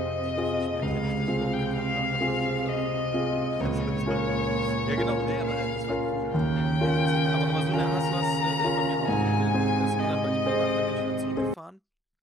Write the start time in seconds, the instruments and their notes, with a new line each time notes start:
Already playing: grand piano F2 C4 F4 G#4, cello C3, violin D#5
0.37 grand piano C4 F4 G#4
0.82 grand piano C#2, cello C3, violin F5
1.28 grand piano C4 F4 G#4
1.53 violin G5
1.77 violin F5
2.21 grand piano C4 F4 G#4
2.68 violin D#5
3.14 grand piano C4 F4 G#4
3.58 grand piano C#2, cello A#2, violin C#5
4.06 grand piano C#4 F4 A#4
4.97 grand piano C#4 F4 A#4
5.44 violin F5
5.89 grand piano C#4 F4 A#4
6.34 grand piano D#2, cello C#3, violin G5
6.81 grand piano C#4 F4 A#4
7.73 grand piano C#4 F4 A#4, violin A#5
8.64 grand piano C#4 F4 A#4
9.07 grand piano G#2, cello C3, violin G#5
9.54 grand piano C4 G#4 C5
9.99 violin D#5
10.46 grand piano C4 G#4 C5
11.37 grand piano C4 G#4 C5